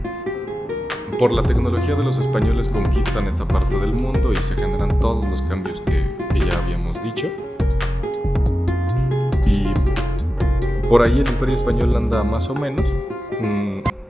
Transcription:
0.04 nylon-string guitar F4
0.26 nylon-string guitar G4
0.47 nylon-string guitar G#4
0.69 nylon-string guitar A#4
0.91 clap
1.12 nylon-string guitar G#4
1.34 808-style bass F1
1.45 808-style bass F1, kick
1.55 808-style bass F2
1.77 nylon-string guitar F4
1.99 808-style bass C3
2.20 nylon-string guitar G#4
2.42 808-style bass F1, nylon-string guitar G4, kick
2.74 nylon-string guitar F4
2.85 808-style bass F1, kick
2.96 nylon-string guitar G4
3.06 nylon-string guitar F4, clap
3.28 808-style bass F2
3.39 808-style bass F1
3.50 808-style bass F1, nylon-string guitar F4, kick
3.71 nylon-string guitar G4
3.93 nylon-string guitar G#4
4.14 808-style bass F1, nylon-string guitar A#4, kick
4.36 clap
4.57 nylon-string guitar G#4
4.79 808-style bass F1
4.90 808-style bass F1, kick
5.01 808-style bass C2
5.22 nylon-string guitar F4
5.44 808-style bass F2
5.66 nylon-string guitar G#4, cross-stick
5.87 808-style bass F1, nylon-string guitar G4, kick
6.19 nylon-string guitar F4
6.30 808-style bass F1, kick
6.41 nylon-string guitar G4, clap
6.52 nylon-string guitar F4, clap
6.95 nylon-string guitar F4, closed hi-hat
7.16 nylon-string guitar G4, closed hi-hat
7.38 nylon-string guitar G#4
7.60 808-style bass F1, nylon-string guitar A#4, kick, closed hi-hat
7.70 closed hi-hat
7.81 clap, closed hi-hat
8.03 nylon-string guitar G#4
8.14 closed hi-hat
8.25 808-style bass F1
8.35 808-style bass F1, kick
8.46 808-style bass F2, closed hi-hat
8.68 nylon-string guitar F4, closed hi-hat
8.89 808-style bass C3, closed hi-hat
9.11 nylon-string guitar G#4
9.32 808-style bass F1, nylon-string guitar G4, kick, closed hi-hat
9.43 closed hi-hat
9.54 closed hi-hat
9.65 nylon-string guitar F4
9.76 808-style bass F1, kick, closed hi-hat
9.86 nylon-string guitar G4, closed hi-hat
9.97 nylon-string guitar F4, clap
10.19 808-style bass F2, closed hi-hat
10.30 808-style bass F1
10.40 808-style bass F1, nylon-string guitar F4, kick, closed hi-hat
10.62 nylon-string guitar G4, closed hi-hat
10.83 nylon-string guitar G#4
11.05 808-style bass F1, nylon-string guitar A#4, kick, closed hi-hat
11.16 closed hi-hat
11.27 clap, closed hi-hat
11.48 nylon-string guitar G#4
11.59 closed hi-hat
11.70 808-style bass F1
11.81 808-style bass F1, kick
11.91 808-style bass C2, closed hi-hat
12.13 nylon-string guitar F4, closed hi-hat
12.34 808-style bass F2, closed hi-hat
12.56 nylon-string guitar G#4, cross-stick
12.78 808-style bass F1, nylon-string guitar G4, kick, closed hi-hat
12.88 closed hi-hat
13.10 nylon-string guitar F4
13.32 nylon-string guitar G4
13.43 nylon-string guitar F4
13.86 808-style bass F1, tine electric piano C3, nylon-string guitar F5, flute C6, kick, closed hi-hat, crash

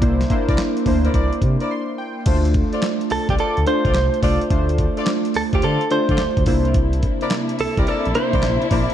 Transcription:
Already playing: synth keys A#3 D4 E4 C5
0.02 analog synth bass C2, synth keys A#3 D4 E4 C5, kick, closed hi-hat
0.21 snare, closed hi-hat
0.30 synth keys A#3 D4 E4 C5, kick, closed hi-hat
0.48 analog synth bass C2, horn section E4 A#4 C5 D5, kick, closed hi-hat
0.58 snare, clap, closed hi-hat
0.77 closed hi-hat
0.86 analog synth bass D2, synth keys A#3 D4 E4 C5, kick, open hi-hat
1.04 horn section E4 A#4 C5 D5, closed hi-hat
1.14 analog synth bass C2, horn section E4 A#4 C5 D5, kick, closed hi-hat
1.33 closed hi-hat
1.42 analog synth bass C3, kick, closed hi-hat
1.60 horn section E4 A#4 C5 D5, closed hi-hat
1.71 synth keys C6
1.98 synth keys G5
2.26 analog synth bass D2, synth keys A3 D4 F4 C5, kick, closed hi-hat, crash
2.45 closed hi-hat
2.54 kick, closed hi-hat
2.73 horn section F4 A4 C5 D5, closed hi-hat
2.82 snare, clap, closed hi-hat
3.01 closed hi-hat
3.10 analog synth bass C2, clean electric guitar A4, open hi-hat
3.29 analog synth bass C2, horn section F4 A4 C5 D5, clean electric guitar G4, kick, closed hi-hat
3.38 horn section F4 A4 C5 D5, clean electric guitar A4, closed hi-hat
3.57 analog synth bass D2, closed hi-hat
3.66 synth keys A3 D4 F4 C5, clean electric guitar C5, closed hi-hat
3.85 analog synth bass C2, horn section F4 A4 C5 D5, kick, closed hi-hat
3.95 analog synth bass C2, snare, clap, closed hi-hat
4.14 closed hi-hat
4.22 analog synth bass C2, synth keys A3 D4 F4 C5, horn section F4 A4 C5 D5, kick, open hi-hat
4.42 closed hi-hat
4.50 analog synth bass D2, synth keys A3 D4 F4 C5, kick, closed hi-hat
4.69 closed hi-hat
4.78 kick, closed hi-hat
4.97 horn section F4 A4 C5 D5, closed hi-hat
5.06 snare, clap, closed hi-hat
5.25 closed hi-hat
5.34 analog synth bass D2, clean electric guitar A4, open hi-hat
5.53 analog synth bass D2, horn section F4 A4 C5 D5, clean electric guitar G4, kick, closed hi-hat
5.62 analog synth bass D3, horn section F4 A4 C5 D5, clean electric guitar A4, closed hi-hat
5.81 closed hi-hat
5.91 analog synth bass D3, synth keys A3 D4 F4 C5, clean electric guitar C5, closed hi-hat
6.09 analog synth bass D3, horn section F4 A4 C5 D5, kick, closed hi-hat
6.18 analog synth bass D2, snare, clap, closed hi-hat
6.37 analog synth bass D2, kick, closed hi-hat
6.46 analog synth bass C2, synth keys A#3 D4 E4 C5, kick, open hi-hat
6.65 closed hi-hat
6.74 string section C3 A#3 D4 E4, kick, closed hi-hat
6.93 closed hi-hat
7.03 kick, closed hi-hat
7.21 horn section E4 A#4 C5 D5, closed hi-hat
7.31 snare, clap, closed hi-hat
7.49 closed hi-hat
7.59 analog synth bass C2, clean electric guitar A4, open hi-hat
7.77 analog synth bass C2, horn section E4 A#4 C5 D5, clean electric guitar G4, kick, closed hi-hat
7.87 horn section E4 A#4 C5 D5, clean electric guitar A4, closed hi-hat
8.05 analog synth bass A#1, closed hi-hat
8.15 synth keys A#3 D4 E4 C5, clean electric guitar C5, closed hi-hat
8.33 analog synth bass C2, horn section E4 A#4 C5 D5, kick, closed hi-hat
8.43 analog synth bass A#1, snare, clap, closed hi-hat
8.62 closed hi-hat
8.71 analog synth bass A#1, synth keys A#3 D4 E4 C5, horn section E4 A#4 C5 D5, kick, open hi-hat
8.90 closed hi-hat

